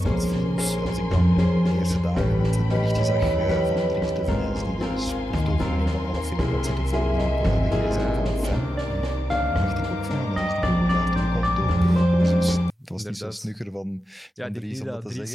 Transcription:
0.04 1.07 A#1 loud
0.04 1.08 A#3 medium
0.04 0.54 C#4 medium
0.04 0.54 G#4 medium
0.04 2.14 A#4 medium
0.04 0.55 C5 medium
0.04 2.14 G#5 medium
0.04 2.14 C6 medium
0.04 kick medium
0.04 snare soft
0.32 snare soft
0.58 1.33 C#4 medium
0.58 1.33 G#4 medium
0.58 1.33 C5 medium
0.58 cross-stick medium
0.58 snare soft
0.85 kick soft
0.85 snare soft
1.11 1.36 F2 loud
1.11 2.14 F3 medium
1.11 kick medium
1.11 cross-stick medium
1.11 snare soft
1.36 2.12 F2 medium
1.36 2.13 C#4 medium
1.36 2.13 G#4 medium
1.36 2.13 C5 medium
1.36 snare soft
1.65 snare soft
1.90 kick soft
1.90 snare soft
2.16 3.18 A1 loud
2.16 3.19 A3 soft
2.16 2.51 C#4 medium
2.16 2.51 G4 medium
2.16 4.26 A4 medium
2.16 2.51 B4 medium
2.16 4.25 G5 medium
2.16 4.25 B5 loud
2.16 kick medium
2.16 cross-stick medium
2.16 snare soft
2.44 snare soft
2.69 3.45 C#4 medium
2.69 3.45 G4 medium
2.69 3.45 B4 medium
2.69 2.95 D#5 medium
2.69 snare soft
2.96 3.21 C#5 medium
2.96 kick soft
2.96 snare soft
3.22 3.47 E2 loud
3.22 4.25 E3 medium
3.22 kick medium
3.22 cross-stick medium
3.22 snare soft
3.49 4.24 E2 medium
3.49 4.24 C#4 medium
3.49 4.24 G4 medium
3.49 4.24 B4 medium
3.49 snare soft
3.76 snare soft
4.02 kick soft
4.02 cross-stick medium
4.02 snare soft
4.27 5.29 G#1 medium
4.27 5.31 G#3 medium
4.27 4.62 C4 medium
4.27 4.62 F4 medium
4.27 8.47 A#4 medium
4.27 4.62 A#4 medium
4.27 6.37 F5 medium
4.27 6.37 G#5 medium
4.27 8.47 C6 medium
4.27 kick medium
4.27 snare soft
4.55 snare soft
4.81 5.33 C4 medium
4.81 5.33 F4 medium
4.81 5.33 A#4 medium
4.81 cross-stick medium
4.81 snare soft
5.07 kick soft
5.07 snare soft
5.33 5.58 D#2 loud
5.33 6.37 D#3 medium
5.33 kick medium
5.33 cross-stick medium
5.33 snare soft
5.60 6.35 D#2 medium
5.60 6.35 C4 medium
5.60 6.35 F4 medium
5.60 6.35 A#4 medium
5.60 snare soft
5.86 snare soft
6.13 kick soft
6.13 snare soft
6.39 7.41 C2 loud
6.39 7.42 C3 medium
6.39 6.73 A#3 medium
6.39 6.73 E4 medium
6.39 6.73 G#4 medium
6.39 8.48 E5 medium
6.39 8.48 G#5 medium
6.39 kick medium
6.39 cross-stick medium
6.39 snare soft
6.66 snare soft
6.93 7.45 A#3 medium
6.93 7.45 E4 medium
6.93 7.45 G#4 medium
6.93 7.18 E5 medium
6.93 snare soft
7.17 7.33 D#5 medium
7.17 kick soft
7.17 snare soft
7.45 7.69 G#1 loud
7.45 8.48 C3 soft
7.45 kick medium
7.45 cross-stick medium
7.45 snare soft
7.71 8.47 G#1 medium
7.71 8.46 A#3 medium
7.71 8.47 E4 medium
7.71 8.47 G#4 medium
7.71 snare soft
7.98 snare soft
8.25 snare soft
8.43 snare medium
8.50 9.57 C2 medium
8.50 9.54 C3 medium
8.50 9.26 D#3 soft
8.50 9.26 A#3 medium
8.50 9.27 D4 medium
8.50 12.70 C5 medium
8.50 12.70 A#5 medium
8.50 12.70 D6 medium
8.50 kick medium
8.50 snare soft
8.76 9.90 D5 soft
8.76 9.32 D5 medium
8.76 snare soft
9.03 cross-stick medium
9.03 snare soft
9.30 10.05 D#3 medium
9.30 10.06 A#3 medium
9.30 10.05 D4 medium
9.30 10.06 F5 loud
9.30 kick soft
9.30 snare soft
9.56 10.60 G2 soft
9.56 10.59 G2 loud
9.56 kick medium
9.56 cross-stick medium
9.56 snare soft
9.83 snare soft
10.09 10.45 D#3 soft
10.09 10.45 A#3 medium
10.09 10.46 D4 medium
10.09 snare soft
10.36 10.63 D#5 loud
10.36 10.85 G5 medium
10.36 kick soft
10.36 snare soft
10.62 11.69 A#1 medium
10.62 11.66 A#2 medium
10.62 10.78 G#3 soft
10.62 10.78 C4 medium
10.62 10.78 D4 medium
10.62 10.88 D5 loud
10.62 12.70 G#5 medium
10.62 kick medium
10.62 cross-stick medium
10.62 snare soft
10.89 11.64 G#3 medium
10.89 11.64 C4 medium
10.89 11.65 D4 medium
10.89 11.14 D5 medium
10.89 snare soft
11.16 11.43 C5 medium
11.16 snare soft
11.43 11.97 D5 loud
11.43 kick soft
11.43 snare soft
11.68 12.70 F2 loud
11.68 12.70 F3 medium
11.68 12.02 G#3 soft
11.68 12.02 C4 medium
11.68 12.03 D4 medium
11.68 kick medium
11.68 cross-stick medium
11.68 snare soft
11.96 12.45 C5 medium
11.96 snare soft
12.20 12.55 G#3 soft
12.20 12.55 C4 soft
12.20 12.55 D4 medium
12.20 snare soft
12.48 kick soft
12.48 cross-stick medium
12.48 snare soft

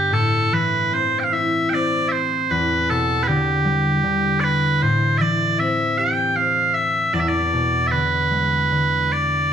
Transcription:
0.00 0.16 G2 medium
0.00 0.16 D3 soft
0.00 0.97 B3 soft
0.00 1.64 D4 soft
0.00 0.13 G4 medium
0.11 2.55 A2 medium
0.11 0.54 A4 medium
0.52 2.55 E3 soft
0.52 0.94 B4 medium
0.91 1.71 C4 soft
0.91 1.19 C5 medium
1.19 1.24 G5 soft
1.24 1.33 F5 soft
1.32 3.93 E4 soft
1.32 1.69 E5 medium
1.70 2.96 C4 soft
1.70 1.74 G5 medium
1.74 2.08 D5 medium
2.08 2.51 C5 medium
2.08 2.12 E5 medium
2.51 4.87 E2 medium
2.51 2.90 B4 medium
2.90 3.33 B2 soft
2.90 3.23 A4 medium
3.23 3.27 B4 medium
3.27 4.02 D3 soft
3.27 4.40 G4 medium
3.65 4.09 G3 soft
4.03 4.87 D3 soft
4.40 4.82 B4 medium
4.40 4.44 D5 medium
4.82 7.18 A2 soft
4.82 5.18 C5 medium
5.18 7.18 E3 soft
5.18 5.59 D5 medium
5.18 5.21 E5 medium
5.59 6.36 C4 soft
5.59 5.98 E5 medium
5.98 8.37 G4 soft
5.98 6.36 G5 medium
6.36 7.59 C4 soft
6.36 6.74 F5 medium
6.74 7.13 E5 medium
7.13 9.53 E2 soft
7.13 7.19 D5 medium
7.19 7.28 E5 medium
7.28 7.87 D5 medium
7.53 7.97 B2 soft
7.87 7.91 E5 medium
7.91 8.70 D3 soft
7.91 9.12 B4 medium
8.31 8.76 G#3 soft
8.71 9.53 D3 soft
9.12 9.53 D5 medium

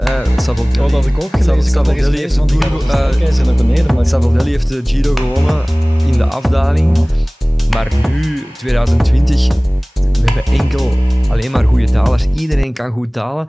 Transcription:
0.00 0.18 F#1 medium
0.07 finger snap medium
0.07 cabasa soft
0.25 0.35 B1 loud
0.25 open hi-hat soft
0.25 cabasa soft
0.38 kick loud
0.38 cabasa medium
0.57 1.04 B1 medium
0.57 open hi-hat medium
0.57 cabasa soft
0.71 cabasa soft
0.89 open hi-hat soft
0.89 cabasa soft
1.02 1.17 F#1 medium
1.02 cabasa medium
1.21 open hi-hat medium
1.21 cabasa soft
1.34 1.93 B1 loud
1.34 kick loud
1.34 cabasa soft
1.53 cabasa soft
1.67 cabasa medium
1.85 open hi-hat soft
1.85 cabasa soft
1.98 2.12 F#1 medium
1.98 cabasa soft
2.17 open hi-hat soft
2.17 cabasa soft
2.30 2.74 F#1 medium
2.30 cabasa medium
2.49 open hi-hat medium
2.49 cabasa soft
2.62 finger snap medium
2.62 kick medium
2.62 cabasa soft
2.81 3.14 F#1 medium
2.81 open hi-hat soft
2.81 cabasa soft
2.94 kick loud
2.94 cabasa medium
3.12 3.85 B1 loud
3.12 open hi-hat medium
3.12 cabasa soft
3.26 cabasa soft
3.45 open hi-hat soft
3.45 cabasa soft
3.58 cabasa medium
3.77 open hi-hat medium
3.77 cabasa soft
3.89 4.48 D#2 loud
3.89 kick loud
3.89 cabasa soft
4.08 cabasa soft
4.22 cabasa medium
4.40 kick medium
4.40 open hi-hat medium
4.40 cabasa soft
4.54 4.68 D#1 medium
4.54 cabasa soft
4.72 open hi-hat soft
4.72 cabasa soft
4.85 5.29 D#1 medium
4.85 cabasa medium
5.04 open hi-hat medium
5.04 cabasa soft
5.17 finger snap medium
5.17 cabasa soft
5.36 5.46 D#2 loud
5.36 open hi-hat soft
5.36 cabasa soft
5.49 kick loud
5.49 cabasa medium
5.68 6.15 D#2 medium
5.68 open hi-hat medium
5.68 cabasa soft
5.81 cabasa soft
6.00 open hi-hat soft
6.00 cabasa soft
6.13 6.27 C#2 medium
6.13 cabasa medium
6.32 open hi-hat medium
6.32 cabasa soft
6.45 7.04 D#2 loud
6.45 kick loud
6.45 cabasa soft
6.64 cabasa soft
6.77 cabasa medium
6.95 open hi-hat medium
6.95 cabasa soft
7.09 7.23 D#1 medium
7.09 cabasa soft
7.27 open hi-hat soft
7.27 cabasa soft
7.41 7.84 D#1 medium
7.41 cabasa medium
7.59 open hi-hat medium
7.59 cabasa soft
7.73 finger snap medium
7.73 cabasa soft
7.91 8.01 C#2 medium
7.91 open hi-hat soft
7.91 cabasa soft
8.04 kick loud
8.04 cabasa medium
8.23 open hi-hat medium
8.23 cabasa soft
8.37 cabasa soft
8.55 open hi-hat soft
8.55 cabasa soft
8.68 8.83 D#1 medium
8.68 cabasa medium
8.87 8.97 D#2 medium
8.87 open hi-hat medium
8.87 cabasa soft
9.00 9.59 B1 loud
9.00 kick loud
9.00 cabasa soft
9.19 cabasa soft
9.32 cabasa medium
9.51 kick medium
9.51 open hi-hat medium
9.51 cabasa soft
9.64 9.78 F#1 medium
9.64 cabasa soft
9.83 open hi-hat soft
9.83 cabasa soft
9.96 10.40 F#1 medium
9.96 cabasa medium
10.15 open hi-hat medium
10.15 cabasa soft
10.28 finger snap medium
10.28 cabasa soft
10.47 10.57 B1 loud
10.47 open hi-hat soft
10.47 cabasa soft
10.60 kick loud
10.60 cabasa medium
10.78 11.25 B1 medium
10.78 open hi-hat medium
10.78 cabasa soft
10.92 cabasa soft
11.10 open hi-hat soft
11.10 cabasa soft
11.24 11.38 F#1 medium
11.24 cabasa medium
11.42 open hi-hat medium
11.42 cabasa soft
11.55 12.14 B1 loud
11.55 kick loud
11.55 cabasa soft
11.74 cabasa soft
11.88 cabasa medium
12.06 kick medium
12.06 open hi-hat medium
12.06 cabasa soft
12.19 12.34 F#1 medium
12.19 cabasa soft
12.38 open hi-hat soft
12.38 cabasa soft
12.51 12.63 F#1 medium
12.51 cabasa medium

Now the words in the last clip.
Hè. Savoldelli, oh, dat had ik ook gelezen. Eens Savoldelli heeft de Tour eh, naar beneden. Maar, Savoldelli heeft de Giro gewonnen in de afdaling, maar nu, 2020, we hebben enkel alleen maar goede dalers. Iedereen kan goed dalen.